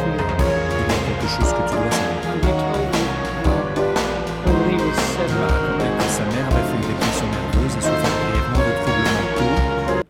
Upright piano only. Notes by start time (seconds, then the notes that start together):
Already playing: F5
0.19 A#5
0.38 A#2 A#3 C#4 F4 G#4 C5
0.46 C#5
1.41 A#2 A#3 D4 F4 G#4 D5
1.71 A#3 D4 F4 G#4 D5
2.42 D#3 A#3 D#4 F#4 C#5 F5
3.44 G2 B3 D4 F4 G4 D5
3.75 B3 D4 F4 G4 D5
4.45 G#2 G#3 C4 D#4 F#4 B4
4.54 C5
5.79 G#3 C4 D#4 F#4 G#4
6.50 F#3 A3 D#4 F4 C5
7.83 A3 D#4 F4 F#4 D#5
8.54 F#3 A#3 C#4 F4 C#5
9.86 F#3 A#3 C#4 F4 C5